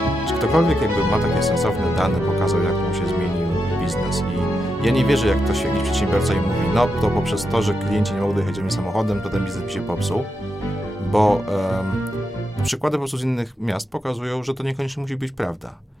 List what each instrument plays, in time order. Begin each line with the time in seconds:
Already playing: trombone section C#3 G#3, clarinet E4, french horn section E4, viola section E4, trumpet C#5, oboe C#5, violin section E5 G#5, flute section G#5
0.04 cello section C#2, double bass section C#2
0.25 cello section C#2, double bass section C#2, clarinet F#4, french horn section F#4, viola section F#4, violin section F#5
0.46 cello section C#2, double bass section C#2, trombone section C#3 G#3, french horn section G#4, clarinet G#4, viola section G#4, trumpet C#5, violin section E5 G#5
0.68 cello section C#2, double bass section C#2, french horn section A4, clarinet A4, viola section A4, violin section A5
0.88 double bass section E1, cello section E2, trombone section E3 G#3, french horn section B4, trumpet B4, viola section B4, oboe B4, clarinet B4, violin section G#5 B5
1.10 french horn section G#4, viola section G#4, clarinet G#4, violin section G#5
1.30 french horn section C#5, viola section C#5, clarinet C#5, violin section F#5 C#6
1.52 viola section B4, clarinet B4, french horn section B4, violin section B5
1.75 double bass section E1, cello section E2, trombone section E3 G#3, french horn section G#4, viola section G#4, clarinet G#4, trumpet B4, violin section E5 G#5
2.08 clarinet F#4, viola section F#4, french horn section F#4, violin section F#5
2.17 double bass section G1, cello section G2, trombone section D3 G3, french horn section G4, viola section G4, clarinet G4, trumpet A#4, oboe D5, violin section D5 G5, flute section A#5
2.62 violin section D5
2.84 violin section A#4
3.06 trombone section D3 G3, clarinet F#4, french horn section F#4, viola section F#4, trumpet A#4, violin section E5 F#5
3.27 clarinet G#4, viola section G#4, french horn section G#4, violin section D5 G#5
3.49 double bass section F#1, cello section F#2, trombone section C#3 F#3, clarinet A4, viola section A4, french horn section A4, trumpet C#5, oboe C#5, violin section C#5 A5, flute section A5
3.70 clarinet F#4, french horn section F#4, viola section F#4, violin section F#5
3.91 double bass section F#1, cello section F#2, violin section A4 B5, clarinet B4, french horn section B4, viola section B4
4.13 clarinet A4, viola section A4, french horn section A4, violin section A5
4.35 double bass section F#1, cello section F#2, viola section G#3, clarinet G#4, french horn section G#4, violin section C#5 G#5
4.66 viola section F#4, clarinet F#4, french horn section F#4, violin section F#5
4.78 cello section C#2, double bass section C#2, trombone section G#3, viola section E4, french horn section E4, clarinet E4, violin section E5, flute section G#5
5.21 double bass section C#2, cello section C#2, violin section E5
5.42 viola section F#4, clarinet F#4, french horn section F#4, violin section F#5
5.64 double bass section C#2, cello section C#2, clarinet E4, viola section E4, french horn section E4, violin section E5
5.85 viola section F#4, clarinet F#4, french horn section F#4, violin section F#5
6.06 double bass section E1, cello section E2, trombone section E3, viola section G#4, clarinet G#4, french horn section G#4, trumpet B4, oboe B4, violin section C#5 G#5
6.28 viola section E4, french horn section E4, clarinet E4, violin section E5
6.50 double bass section E1, cello section E2, viola section A4, clarinet A4, french horn section A4, violin section A5
6.71 viola section G#4, french horn section G#4, clarinet G#4, violin section G#5
6.93 double bass section E1, cello section E2, viola section F#4, french horn section F#4, clarinet F#4, violin section B4 F#5
7.25 viola section E4, french horn section E4, clarinet E4, violin section E5
7.37 double bass section G1, cello section G2, trombone section D3 G3, viola section D4, french horn section D4, clarinet D4, trumpet A#4, oboe A#4, violin section A#4 D5, flute section G5
7.80 double bass section G1, cello section G2, oboe A#4
8.04 oboe G4
8.24 double bass section G1, cello section G2, clarinet F4, oboe C5
8.46 oboe A#4
8.57 clarinet G4
8.67 double bass section A#1, cello section A#2, trombone section F3 A#3, viola section D4, clarinet D5, violin section D5 F5
9.11 double bass section A#1, cello section A#2, viola section A#3, clarinet A#4
9.32 double bass section A#1, cello section A#2, viola section D4
9.53 double bass section A#1, cello section A#2, viola section F3, clarinet G4
9.75 double bass section A#1, cello section A#2, viola section A#3, clarinet F4
9.96 double bass section G1, cello section G2, trombone section D3 B3, viola section B3, clarinet G4, violin section G5
10.18 clarinet A4
10.39 double bass section G1, cello section G2, viola section G3, clarinet G4
10.61 double bass section G1, cello section G2, viola section B3, clarinet A4
10.82 double bass section G1, cello section G2, viola section D3, clarinet F4
11.05 double bass section G1, cello section G2, viola section G3
11.16 clarinet G4
11.26 double bass section A#1, cello section A#2, trombone section F3 A#3, viola section A#3, clarinet D5, violin section D5 F5
11.69 double bass section A#1, cello section A#2, viola section F3, clarinet A#4
11.91 double bass section A#1, cello section A#2, viola section A#3
12.12 double bass section A#1, cello section A#2, viola section D3, clarinet G4
12.34 double bass section A#1, cello section A#2, viola section F3, clarinet F4
12.54 double bass section G1, cello section G2, trombone section D3 B3, viola section B3, clarinet G4, violin section G5